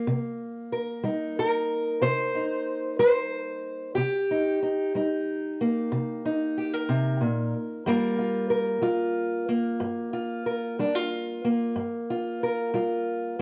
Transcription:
Already playing: A#3 A#4
0.07 C3
0.72 A#4
1.04 G3 D#4
1.39 A#4
2.02 C3 C5
2.35 D#4
2.99 G3 C5
3.95 C3 G4
4.31 D#4
4.62 D#4
4.95 G3 D#4
5.61 A#3
5.92 C3
6.25 D#4
6.57 G4
6.73 A#4
6.89 C3
7.21 A#2
7.86 G2 G3 A#3 F4 A#4
8.19 F4
8.50 A#4
8.82 G3 F4
9.49 A#3
9.80 G2
10.13 F4
10.46 A#4
10.79 G3 D4
10.95 F4
11.45 A#3
11.76 G2
12.10 F4
12.43 A#4
12.74 G3 F4

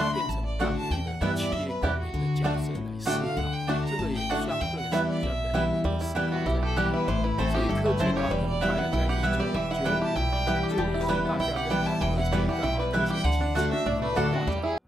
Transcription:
Already playing: D2
0.00 D3 A3 D4 F#4 C6
0.15 B5
0.29 A1 A2 A5
0.45 D5
0.59 D3 A3 D4 F#4 D5 F#5
0.76 A5
0.90 E2 G5
1.07 F#5
1.21 G2 E3 G3 B3 E4 B4 E5 G5
1.37 D5
1.52 F#2 B2 E5
1.68 B4
1.82 E2 C3 G3 B3 E4 G4 B4 G5
1.98 F#4
2.13 D2 D3
2.44 D3 A3 D4 F#4 D5 F#5
2.75 A1 A2
3.05 D3 A3 D4 F#4 D5 F#5 G5
3.22 F5
3.37 D2 D3 F#5
3.53 G5
3.67 D3 A3 D4 F#4 D5 F#5 A5
3.84 A#5
3.99 A1 A2 A5
4.15 G5
4.29 D3 A3 D4 F#4 D5 F#5
4.47 E5
4.61 E2 G5
4.77 F#5
4.91 E3 G3 B3 E4 B4 E5 G5
5.09 D5
5.23 B1 B2 E5
5.53 E3 G3 B3 E4 B4 G5
5.84 E2 G3
6.01 E4
6.15 E3 G3 B3 E4 B4 G5
6.31 B3 F#4
6.46 B1 B2 E4 G4
6.62 G4 A4
6.76 E3 G3 B3 E4 G4 B4 G5
6.93 E4 B4
7.08 A1 A2 E3 C5
7.24 E4 B4
7.38 A1 E3 A3 C4 E4 A4 C5 A5
7.54 C4 E4 G4
7.69 G1 G2 E4 A4
7.85 A3 B4
7.99 F#1 F#2 C4 E4 C5 A5
8.16 G4 C#5
8.30 E1 E2 G3 B4
8.46 D5
8.61 E3 G3 B3 E4 B4 E5 G5
8.78 B3 E4 F#5
8.93 B1 B2 E4 G5
9.09 G4 F#5
9.23 E3 G3 B3 E4 B4 E5 G5
9.40 G4 D5
9.54 E1 E2 E3 E5
9.71 E4 F#5
9.84 E3 G3 B3 E4 B4 G5
10.02 G4 A5
10.16 B1 B2 E4 G5
10.33 G3
10.46 E3 G3 B3 E4 G4 B4 G5
10.63 G4
10.71 A4
10.77 E1 E2 G3 G4
10.94 E4
11.01 B4
11.08 E3 G3 B3 E4 B4 G5
11.25 B3
11.39 B1 B2 E4 G5
11.56 G4 F#5
11.70 E3 G3 B3 E4 B4 G5
11.86 E4 A5
12.01 E1 E2 E3 G5
12.18 E4 F#5
12.32 E3 G3 B3 E4 B4 D5 G5
12.48 B3 E4 G4 F#5
12.63 B1 B2 E4 G5
12.79 G3 B4
12.93 E3 G3 B3 E4 B4 E5 G5
13.10 G4 G5
13.24 D2 D3 F#5
13.41 D4
13.55 D3 A3 D4 F#4 D5 F#5
13.71 D4 F#4 E5
13.86 C2 A2 D4 D5
14.02 A3 B4
14.15 D2 D3 A3 D4 F#4 A4 D5 F#5
14.32 D4 F#4
14.47 E2 G3 G4
14.63 E4 G#4

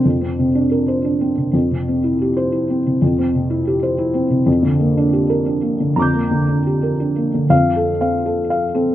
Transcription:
Already playing: C3
0.05 F2
0.21 C4
0.39 C3
0.55 D4
0.72 A#4
0.88 C5
1.04 D4
1.21 C4
1.38 C3
1.53 F2
1.71 C3
1.88 C4
2.04 E4
2.21 G4
2.37 C5
2.52 E4
2.70 C4
2.86 C3
3.02 F2
3.18 C4
3.35 C3
3.50 E4
3.67 G4
3.83 C5
3.98 E4
4.14 C4
4.31 C3
4.46 F2
4.63 D3
4.80 A#3
4.97 D4
5.13 G4
5.30 A#4
5.46 D4
5.62 A#3
5.80 D3
5.96 F2 A#5 D6
6.02 G6
6.14 A#3
6.31 D3
6.49 D4
6.67 G4
6.83 A#4
7.00 D4
7.16 A#3
7.34 D3
7.50 F2 F5
7.76 A4
8.01 C4 F5
8.26 A4
8.50 F5
8.75 C4 A4

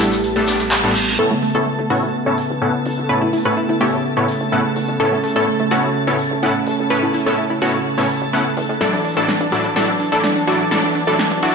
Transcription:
Already playing: A1 G3 A3 B3 G4 A4 A5
0.00 A2 G3 A3 B3 D4 E4 A4
0.12 closed hi-hat, shekere
0.24 closed hi-hat, reverse cymbal, shekere
0.36 A2 G3 A3 B3 D4 A4, closed hi-hat
0.47 A2 G3 A3 B3 D4 D5, closed hi-hat, shekere
0.59 closed hi-hat, shekere
0.71 clap, closed hi-hat, shekere
0.83 A2 G3 A3 B3 D4 A4, closed hi-hat
0.95 closed hi-hat, shekere
1.07 closed hi-hat, shekere
1.19 A2 C#3 A3 B3 C#4 E4 A4 C#5 A5
1.31 A1 A3
1.43 A3, open hi-hat
1.55 A1 A2 B3 C#4 E4 A4 C#5
1.66 A3
1.79 A1 A3
1.90 A1 A2 B3 C#4 E4 F#4 A4 C#5, open hi-hat
2.03 A1
2.26 A1 A2 B3 C#4 E4 A4 C#5
2.38 open hi-hat
2.50 A1
2.62 A2 B3 C#4 E4 A4 F#5
2.86 A1, open hi-hat
2.98 A1
3.09 A2 B3 C#4 E4 A4 B4 C#5
3.22 A1 E4
3.33 E4, open hi-hat
3.45 A1 A2 B3 C#4 E4 A4 B4 C#5
3.57 E4
3.69 A1 E4
3.81 A1 A2 B3 C#4 E4 G4 A4 C#5, open hi-hat
3.93 A1
4.17 A1 A2 B3 C#4 E4 A4 C#5
4.28 open hi-hat
4.41 A1
4.52 A2 B3 C#4 E4 A4 F#5
4.76 A1, open hi-hat
4.88 A1
5.00 A2 B3 C#4 E4 A4 C#5
5.12 A1 A3
5.24 A3, open hi-hat
5.36 A1 A2 B3 C#4 E4 A4 C#5
5.47 A3
5.60 A1 A3
5.71 A1 A2 B3 C#4 E4 F#4 A4 C#5, open hi-hat
5.84 A1
6.07 A1 A2 B3 C#4 E4 A4 C#5
6.19 open hi-hat
6.31 A1
6.43 A2 B3 C#4 E4 A4 F#5
6.67 A1, open hi-hat
6.79 A1
6.90 A2 B3 C#4 E4 A4 B4 C#5
7.03 A1 E4
7.14 E4, open hi-hat
7.26 A1 A2 B3 C#4 E4 A4 C#5
7.38 E4
7.50 A1 E4
7.62 A1 A2 B3 C#4 E4 F#4 A4 C#5, open hi-hat
7.74 A1
7.98 A1 A2 B3 C#4 E4 A4 C#5
8.09 open hi-hat
8.22 A1
8.33 A2 B3 C#4 E4 A4 F#5
8.57 E2, open hi-hat
8.69 A2
8.81 A2 E3 F#3 D4 E4 A4 D5, snare, closed hi-hat
8.93 A1 D4, closed hi-hat
9.05 D4, open hi-hat
9.17 A1 A2 F#3 D4 E4 A4 D5, closed hi-hat
9.28 D4, snare, closed hi-hat
9.41 A1 D4, closed hi-hat
9.52 A1 A2 F#3 D4 E4 F#4 A4 D5, open hi-hat
9.64 A1, closed hi-hat
9.76 A2 F#3 D4 E4 A4 D5, snare, closed hi-hat
9.88 A1 D4, closed hi-hat
10.00 D4, open hi-hat
10.12 A1 A2 F#3 D4 E4 A4 D5, closed hi-hat
10.24 D4, snare, closed hi-hat
10.36 D4, closed hi-hat
10.47 A1 A2 F#3 D4 E4 F#4 A4 D5, open hi-hat
10.60 A1, closed hi-hat
10.71 A2 F#3 D4 E4 A4 D5, snare, closed hi-hat
10.83 A1 D4, closed hi-hat
10.95 D4, open hi-hat
11.07 A1 A2 F#3 D4 E4 A4 D5, closed hi-hat
11.19 D4, snare, closed hi-hat
11.31 A1 D4, closed hi-hat
11.43 A1 A2 F#3 D4 E4 F#4 A4 D5, open hi-hat

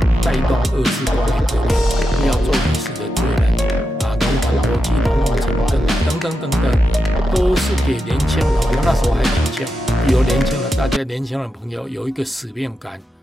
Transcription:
Already playing: A#1 A#2 D#3 F#3 D#4 F4
0.02 kick
0.23 closed hi-hat
0.34 finger snap
0.44 A#1
0.65 kick, closed hi-hat
0.86 snare, clap
1.07 F#1, finger snap, closed hi-hat
1.28 closed hi-hat
1.39 kick
1.49 A#1, closed hi-hat
1.70 D#1 F4 A#4, kick, crash
1.91 closed hi-hat
2.02 finger snap
2.12 F1
2.23 D#1
2.33 kick, closed hi-hat
2.54 snare, clap
2.65 D#2
2.75 closed hi-hat
2.86 finger snap
2.96 closed hi-hat
3.17 A#1, closed hi-hat
3.38 kick
3.59 C#5, closed hi-hat
3.70 finger snap
4.01 kick, closed hi-hat
4.21 F1, snare, clap
4.42 C#2, finger snap, closed hi-hat
4.63 A#1, closed hi-hat
4.75 kick
4.84 closed hi-hat
5.05 D#1 A#4, kick
5.26 closed hi-hat
5.38 finger snap
5.47 F1
5.59 D#1
5.68 kick, closed hi-hat
5.89 snare, clap
6.00 D#2
6.10 closed hi-hat
6.21 finger snap
6.31 closed hi-hat
6.52 A#1, closed hi-hat
6.73 kick
6.94 A1 D#5, closed hi-hat
7.05 finger snap
7.15 D#1
7.36 kick, closed hi-hat
7.57 C#2, snare, clap
7.78 finger snap, closed hi-hat
7.99 closed hi-hat
8.10 D#2, kick
8.20 closed hi-hat
8.41 D#1 F4 A#4, kick, ride
8.62 closed hi-hat
8.73 finger snap
8.83 F1, ride
8.94 D#1
9.04 kick, closed hi-hat
9.25 snare, clap, ride
9.36 D#2
9.46 closed hi-hat
9.57 finger snap
9.67 closed hi-hat, ride
9.88 A#1, closed hi-hat
10.09 kick, ride
10.30 C#5, closed hi-hat
10.41 finger snap
10.51 ride
10.72 kick, closed hi-hat
10.93 F1, snare, clap, ride

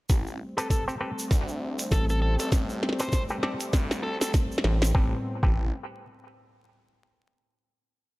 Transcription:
0.09 A1 G3 A3 C4, kick, snare, closed hi-hat, shaker
0.27 shaker
0.58 C4 G4 A4 B4, closed hi-hat, shaker
0.70 A4, kick, snare, closed hi-hat, shaker
0.88 C4 G4 A4 C5, shaker
1.01 C4 G4 A4 B4, cross-stick
1.19 shaker
1.31 D2, kick, cross-stick, snare, closed hi-hat, shaker
1.48 shaker
1.79 closed hi-hat, shaker
1.91 A1 A4, kick, snare, closed hi-hat, shaker
2.09 A4, shaker
2.22 A4
2.39 A1 A4, closed hi-hat, shaker
2.52 kick, snare, closed hi-hat, shaker
2.70 shaker
2.83 snare
2.89 snare
2.93 snare
3.00 C4 G4 A4 B4 C5, snare, closed hi-hat, shaker
3.03 snare
3.09 kick, snare, shaker
3.13 snare, closed hi-hat
3.29 C4 G4 A4 B4, shaker
3.43 C4 G4 A4 D5, snare
3.60 closed hi-hat, shaker
3.73 D2, kick, snare, closed hi-hat, shaker
3.91 snare, shaker
4.03 A4
4.21 A4, snare, closed hi-hat, shaker
4.34 kick, snare, closed hi-hat, shaker
4.52 shaker
4.58 snare
4.64 A1, snare
4.82 snare, closed hi-hat, shaker
4.94 A1 A2 G3 B3 C4 G4 A4 B4, kick
5.43 A1 C4 G4 A4 B4, kick

